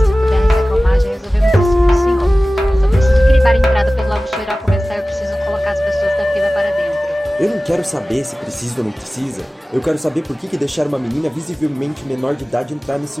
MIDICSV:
0, 0, Header, 1, 4, 480
1, 0, Start_track
1, 0, Tempo, 698487
1, 1061, Time_signature, 9, 3, 24, 8
1, 7016, End_track
2, 0, Start_track
2, 0, Title_t, "Ney"
2, 0, Program_c, 0, 77
2, 42, Note_on_c, 0, 67, 71
2, 87, Note_on_c, 0, 69, 88
2, 98, Note_off_c, 0, 67, 0
2, 483, Note_on_c, 0, 71, 81
2, 493, Note_off_c, 0, 69, 0
2, 766, Note_off_c, 0, 71, 0
2, 969, Note_on_c, 0, 76, 83
2, 1075, Note_on_c, 0, 65, 80
2, 1085, Note_off_c, 0, 76, 0
2, 1556, Note_on_c, 0, 67, 70
2, 1567, Note_off_c, 0, 65, 0
2, 2031, Note_on_c, 0, 72, 79
2, 2042, Note_off_c, 0, 67, 0
2, 2987, Note_off_c, 0, 72, 0
2, 3215, Note_on_c, 0, 74, 81
2, 5877, Note_off_c, 0, 74, 0
2, 7016, End_track
3, 0, Start_track
3, 0, Title_t, "Upright bass"
3, 0, Program_c, 1, 32
3, 0, Note_on_c, 1, 36, 78
3, 694, Note_off_c, 1, 36, 0
3, 1058, Note_on_c, 1, 36, 65
3, 1894, Note_off_c, 1, 36, 0
3, 2010, Note_on_c, 1, 36, 83
3, 2849, Note_off_c, 1, 36, 0
3, 3213, Note_on_c, 1, 38, 68
3, 5875, Note_off_c, 1, 38, 0
3, 7016, End_track
4, 0, Start_track
4, 0, Title_t, "Darbuka"
4, 344, Note_on_c, 9, 63, 68
4, 412, Note_off_c, 9, 63, 0
4, 1056, Note_on_c, 9, 64, 87
4, 1125, Note_off_c, 9, 64, 0
4, 1299, Note_on_c, 9, 63, 59
4, 1367, Note_off_c, 9, 63, 0
4, 1771, Note_on_c, 9, 63, 65
4, 1840, Note_off_c, 9, 63, 0
4, 2020, Note_on_c, 9, 64, 70
4, 2089, Note_off_c, 9, 64, 0
4, 2501, Note_on_c, 9, 63, 72
4, 2570, Note_off_c, 9, 63, 0
4, 2742, Note_on_c, 9, 63, 47
4, 2811, Note_off_c, 9, 63, 0
4, 2856, Note_on_c, 9, 62, 66
4, 2925, Note_off_c, 9, 62, 0
4, 2975, Note_on_c, 9, 63, 68
4, 3044, Note_off_c, 9, 63, 0
4, 3094, Note_on_c, 9, 62, 81
4, 3163, Note_off_c, 9, 62, 0
4, 3213, Note_on_c, 9, 64, 80
4, 3282, Note_off_c, 9, 64, 0
4, 7016, End_track
0, 0, End_of_file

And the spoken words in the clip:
Se puder se acalmar, já resolvemos isso pro senhor. Só preciso cribar a entrada, pois logo o show irá começar eu preciso colocar as pessoas da fila para dentro. Eu não quero saber se precisa ou não precisa. Eu quero saber por que, que deixaram uma menina visivelmente menor de idade entrar nesse